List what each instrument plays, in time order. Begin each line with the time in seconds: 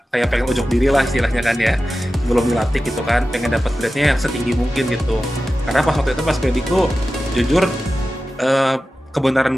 0.23 analog synth bass F#1, string section C#3 F#3 G#3 F#4, supersaw synth F#3 G#3 C#4 G#4 C#5, grand piano G#3 C#4 F#4 G#4, synth pluck C#5, kick, snare, closed hi-hat, riser
0.36 closed hi-hat
0.47 analog synth bass F#1, supersaw synth F#3 G#3 C#4 G#4 B4, synth pluck B4, open hi-hat
0.59 grand piano G#3 C#4 F#4 G#4, closed hi-hat
0.71 analog synth bass F#1, supersaw synth F#3 G#3 C#4 G#4 C#5, synth pluck C#5, kick, snare, closed hi-hat
0.83 closed hi-hat
0.95 grand piano G#3 C#4 F#4 G#4, open hi-hat
1.07 analog synth bass F#1, supersaw synth F#3 G#3 C#4 G#4 C#5, synth pluck C#5, closed hi-hat
1.19 kick, snare, closed hi-hat
1.30 grand piano G#3 C#4 F#4 G#4, closed hi-hat
1.43 open hi-hat
1.55 closed hi-hat
1.66 kick, snare, closed hi-hat
1.78 analog synth bass F#2, supersaw synth F#3 G#3 C#4 G#4 F#5, grand piano G#3 C#4 F#4 G#4, synth pluck F#5, closed hi-hat
1.90 open hi-hat
2.02 closed hi-hat
2.14 analog synth bass D2, grand piano D3 A3 D4 E4 F#4, string section D3 A3 E4, supersaw synth E3 A3 D4 F#4 E5, synth pluck E5, kick, snare, closed hi-hat
2.26 closed hi-hat
2.38 analog synth bass D2, supersaw synth E3 A3 D4 F#4 D5, synth pluck D5, open hi-hat
2.49 grand piano D3 A3 D4 E4 F#4, closed hi-hat
2.62 analog synth bass D2, supersaw synth E3 A3 D4 F#4 D5, synth pluck D5, kick, snare, closed hi-hat
2.74 closed hi-hat
2.85 grand piano D3 A3 D4 E4 F#4, open hi-hat
2.97 analog synth bass D2, supersaw synth E3 A3 D4 F#4 B4, synth pluck B4, closed hi-hat
3.09 kick, snare, closed hi-hat
3.21 grand piano D3 A3 D4 E4 F#4, closed hi-hat
3.33 open hi-hat
3.45 analog synth bass D2, supersaw synth E3 A3 D4 F#4 D5, synth pluck D5, closed hi-hat
3.57 kick, snare, closed hi-hat
3.68 grand piano D3 A3 D4 E4 F#4, closed hi-hat
3.81 open hi-hat
3.93 closed hi-hat
4.04 analog synth bass B1, grand piano B2 B3 C#4 D4 F#4, supersaw synth D3 B3 C#4 F#4 C#5, string section B3 C#4 F#4, synth pluck C#5, kick, snare, closed hi-hat
4.16 closed hi-hat
4.28 analog synth bass B1, supersaw synth D3 B3 C#4 F#4 B4, synth pluck B4, snare, open hi-hat
4.40 grand piano B2 B3 C#4 D4 F#4, closed hi-hat
4.52 analog synth bass B1, supersaw synth D3 B3 C#4 F#4 C#5, synth pluck C#5, kick, snare, closed hi-hat
4.64 closed hi-hat
4.76 grand piano B2 B3 C#4 D4 F#4, snare, open hi-hat
4.88 analog synth bass B1, supersaw synth D3 B3 C#4 F#4 C#5, synth pluck C#5, closed hi-hat
4.99 analog synth bass B1, grand piano B2 B3 C#4 D4 F#4, supersaw synth D3 B3 C#4 F#4 C#5, synth pluck C#5, kick, snare, closed hi-hat
5.12 closed hi-hat
5.23 analog synth bass B1, supersaw synth D3 B3 C#4 F#4 B4, synth pluck B4, snare, open hi-hat
5.35 grand piano B2 B3 C#4 D4 F#4, closed hi-hat
5.47 analog synth bass B1, supersaw synth D3 B3 C#4 F#4 C#5, synth pluck C#5, kick, snare, closed hi-hat
5.59 closed hi-hat
5.71 grand piano B2 B3 C#4 D4 F#4, snare, open hi-hat
5.83 analog synth bass B1, supersaw synth D3 B3 C#4 F#4 C#5, synth pluck C#5, closed hi-hat
5.95 analog synth bass A1, grand piano B2 B3 C#4 F#4, supersaw synth C#3 B3 C#4 F#4 C#5, string section C#3 A3 E4, synth pluck C#5, kick, snare, closed hi-hat
6.07 snare, closed hi-hat
6.19 analog synth bass A1, supersaw synth C#3 B3 C#4 F#4 B4, synth pluck B4, snare, open hi-hat
6.30 grand piano B2 B3 C#4 F#4, snare, closed hi-hat
6.42 analog synth bass A1, grand piano B2 B3 C#4 F#4, supersaw synth C#3 B3 C#4 F#4 C#5, synth pluck C#5, kick, snare, closed hi-hat
6.55 snare, closed hi-hat
6.67 analog synth bass A1, supersaw synth C#3 B3 C#4 F#4 B4, synth pluck B4, snare, open hi-hat
6.78 grand piano B2 B3 C#4 F#4, snare, closed hi-hat
6.90 analog synth bass A1, grand piano B2 B3 C#4 F#4, supersaw synth C#3 B3 C#4 F#4 C#5, synth pluck C#5, kick, snare, closed hi-hat
6.96 snare
7.02 snare, closed hi-hat
7.08 snare
7.14 analog synth bass A1, grand piano B2 B3 C#4 F#4, supersaw synth C#3 B3 C#4 F#4 C#5, synth pluck C#5, snare, open hi-hat
7.20 snare
7.26 snare, closed hi-hat
7.32 snare
7.37 analog synth bass A2, grand piano B2 B3 C#4 F#4, supersaw synth C#3 B3 C#4 F#4 C#5, synth pluck C#5, kick, snare, closed hi-hat
7.44 snare
7.50 snare, closed hi-hat
7.56 snare
7.61 analog synth bass A2, grand piano B2 B3 C#4 F#4, supersaw synth C#3 B3 C#4 F#4 C#5, synth pluck C#5, snare, open hi-hat
7.68 snare
7.74 snare, closed hi-hat
7.80 snare
7.84 analog synth bass F#1, string section C#3 F#3 A3 F#4, supersaw synth F#3 A3 C#4 A4 C#5, grand piano A3 C#4 F#4 A4, synth pluck C#5, kick, floor tom, open hi-hat